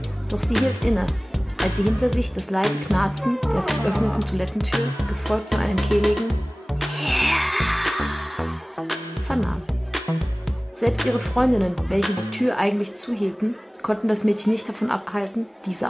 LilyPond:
<<
  \new Staff \with { instrumentName = "Analog synth bass" } { \clef bass \time 4/4 \key a \mixolydian \tempo 4 = 115 g,,4 g,8 g,,4 g,,8 a,,8 d,8~ | d,4 d8 d,4 d,8 d,8 cis,8~ | cis,4 cis8 cis,4 cis,8 cis,4 | d,8 r16 d4 d,8. a,,8. d,8. |
e,8 r16 e4 e,8. b,,8. e16 a,,8~ | a,,8. a,4 a,,8. e,8. a,8. | }
  \new DrumStaff \with { instrumentName = "Drums" } \drummode { \time 4/4 hh8 hh16 bd16 <hc hh sn>8 <hh bd>8 <hh bd>8 <hh bd>8 <hc hh sn>8 <hh bd>8 | <hh bd>8 hh8 <hc hh sn>8 <hh bd>8 hh8 <hh bd>8 <hc hh sn>8 hh8 | hh8 hh16 bd16 <hc hh sn>8 <hh bd>8 <hh sn>8 <hh sn>8 <hh sn>16 sn16 <hho sn>16 sn16 | bd8. bd16 <hc sn>8 bd8 r8 bd8 <hc sn>4 |
r4 <hc sn>8 bd8 bd8 bd8 <hc sn>8 bd8 | bd8. bd16 <hc sn>8 bd8 r8 bd8 <hc sn>4 | }
>>